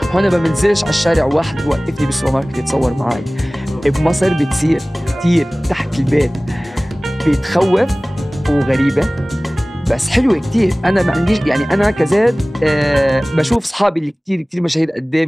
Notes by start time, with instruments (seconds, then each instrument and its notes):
Already playing: nylon-string guitar C4, clean electric guitar A#4
0.02 fingered electric bass F1, nylon-string guitar F3 G#4, trombone G#3, steel-string acoustic guitar C5, kick, cross-stick, closed hi-hat, shekere
0.16 clean electric guitar C5, high conga
0.29 nylon-string guitar G#4, clean electric guitar A#4, closed hi-hat, high conga, shekere
0.45 fingered electric bass A#1, cross-stick, closed hi-hat, shekere
0.58 clean electric guitar G#4, nylon-string guitar G#4, kick, closed hi-hat, shekere
0.73 fingered electric bass G#1, shekere
0.86 nylon-string guitar C4, clean electric guitar A#4, closed hi-hat, low conga, shekere
1.03 closed hi-hat
1.14 fingered electric bass F1, nylon-string guitar G#4, kick, closed hi-hat, high conga, low conga, shekere
1.31 cross-stick
1.42 fingered electric bass G#1, nylon-string guitar D#4, clean electric guitar G#4, closed hi-hat, low conga, shekere
1.57 clean electric guitar A#4, closed hi-hat, high conga
1.71 fingered electric bass A#1, nylon-string guitar C3, kick, cross-stick, closed hi-hat, shekere
1.86 shekere
1.98 fingered electric bass C2, nylon-string guitar G#4, clean electric guitar C5, closed hi-hat, low conga, shekere
2.13 clean electric guitar D5, closed hi-hat
2.26 fingered electric bass C2, nylon-string guitar C3, kick, cross-stick, closed hi-hat, shekere
2.42 high conga
2.54 fingered electric bass D#2, nylon-string guitar C4, clean electric guitar G4, closed hi-hat, shekere
2.70 cross-stick, closed hi-hat
2.82 nylon-string guitar D#4, kick, closed hi-hat, shekere
2.97 fingered electric bass C3, shekere
3.10 nylon-string guitar G3 C4, muted clean electric guitar stroke, cross-stick, closed hi-hat, low conga, shekere
3.26 fingered electric bass C3, closed hi-hat
3.38 nylon-string guitar D#4, kick, closed hi-hat, low conga, shekere
3.53 fingered electric bass C2, cross-stick, shekere
3.66 nylon-string guitar G2 C4, closed hi-hat, low conga, shekere
3.82 fingered electric bass C2, closed hi-hat, high conga
3.94 clean electric guitar D#4, kick, cross-stick, closed hi-hat, shekere
4.10 high conga, shekere
4.22 nylon-string guitar D#4, clean electric guitar G4, closed hi-hat, high conga, low conga, shekere
4.38 fingered electric bass C3, closed hi-hat
4.51 fingered electric bass A#1, nylon-string guitar A#2 F3 D4 F4, kick, cross-stick, closed hi-hat, shekere
4.66 high conga
4.79 fingered electric bass G#1, nylon-string guitar D4, closed hi-hat, shekere
4.95 cross-stick, closed hi-hat
5.07 nylon-string guitar D4, clean electric guitar F4, kick, closed hi-hat, shekere
5.23 fingered electric bass A#1, shekere
5.35 nylon-string guitar F3 D4, closed hi-hat, low conga, shekere
5.51 fingered electric bass D2, closed hi-hat
5.64 nylon-string guitar F4, kick, closed hi-hat, low conga, shekere
5.79 fingered electric bass G#1, cross-stick, shekere
5.92 fingered electric bass A#1, nylon-string guitar A#2 D4, closed hi-hat, low conga, shekere
6.07 closed hi-hat, high conga
6.20 nylon-string guitar A#2, kick, cross-stick, closed hi-hat, shekere
6.35 high conga, shekere
6.48 nylon-string guitar G#2, closed hi-hat, high conga, low conga, shekere
6.64 closed hi-hat
6.76 fingered electric bass G1, nylon-string guitar G2, kick, cross-stick, closed hi-hat, shekere
6.91 high conga
7.04 fingered electric bass C2, nylon-string guitar C4, clean electric guitar A#4, closed hi-hat, shekere
7.20 cross-stick, closed hi-hat
7.33 nylon-string guitar D4, kick, closed hi-hat, shekere
7.48 fingered electric bass G2, shekere
7.60 nylon-string guitar C4, clean electric guitar G#4, cross-stick, closed hi-hat, low conga, shekere
7.76 fingered electric bass G2, closed hi-hat
7.88 nylon-string guitar D4, kick, closed hi-hat, low conga, shekere
8.04 fingered electric bass G1, cross-stick, shekere
8.16 nylon-string guitar D3 C4, closed hi-hat, low conga, shekere
8.32 fingered electric bass G1, closed hi-hat, high conga
8.45 clean electric guitar G4, kick, cross-stick, closed hi-hat, shekere
8.60 high conga, shekere
8.73 nylon-string guitar D4, clean electric guitar A#4, closed hi-hat, high conga, low conga, shekere
8.89 fingered electric bass G2, closed hi-hat
9.01 fingered electric bass F1, nylon-string guitar F3, kick, cross-stick, closed hi-hat, shekere
9.18 high conga
9.30 fingered electric bass D#2, muted nylon-string guitar stroke, closed hi-hat, high conga, shekere
9.45 cross-stick, closed hi-hat, shekere
9.57 nylon-string guitar D#4, clean electric guitar G#4, kick, closed hi-hat, shekere
9.75 fingered electric bass F1
9.86 nylon-string guitar C4 D#4, kick, closed hi-hat, low conga, shekere
10.01 fingered electric bass G#1, closed hi-hat, shekere
10.14 nylon-string guitar G#4, kick, closed hi-hat, low conga, shekere
10.30 fingered electric bass D#2, cross-stick, shekere
10.42 fingered electric bass G#1, nylon-string guitar C3 D#4, closed hi-hat, low conga, shekere
10.58 closed hi-hat, high conga
10.70 fingered electric bass A#1, kick, cross-stick, closed hi-hat, shekere
10.85 clean electric guitar C5, high conga
10.98 fingered electric bass C2, nylon-string guitar G#4, clean electric guitar D5, closed hi-hat, low conga, shekere
11.13 clean electric guitar F5, closed hi-hat, shekere
11.26 fingered electric bass C2, nylon-string guitar C3, clean electric guitar D#5, kick, cross-stick, closed hi-hat, shekere
11.41 clean electric guitar D5, high conga
11.54 fingered electric bass D#2, nylon-string guitar C4, clean electric guitar C5, closed hi-hat, shekere
11.69 clean electric guitar A#4, cross-stick, closed hi-hat
11.82 nylon-string guitar G4, clean electric guitar C5, kick, closed hi-hat, shekere
11.96 fingered electric bass C3, clean electric guitar G4, shekere
12.10 nylon-string guitar G3 C4, cross-stick, closed hi-hat, low conga, shekere
12.26 fingered electric bass C3, closed hi-hat
12.38 nylon-string guitar D#4, kick, closed hi-hat, low conga, shekere
12.54 fingered electric bass C2, cross-stick, shekere
12.66 nylon-string guitar G2 C4, clean electric guitar A#4, closed hi-hat, low conga, shekere
12.81 fingered electric bass C2, closed hi-hat, high conga
12.94 clean electric guitar C5, kick, cross-stick, closed hi-hat, shekere
13.09 high conga, shekere
13.22 nylon-string guitar D#4, clean electric guitar A#4, closed hi-hat, high conga, low conga, shekere
13.39 fingered electric bass C3, closed hi-hat
13.51 fingered electric bass A#1, nylon-string guitar A#2 F3 D4, clean electric guitar G#4, kick, cross-stick, closed hi-hat, shekere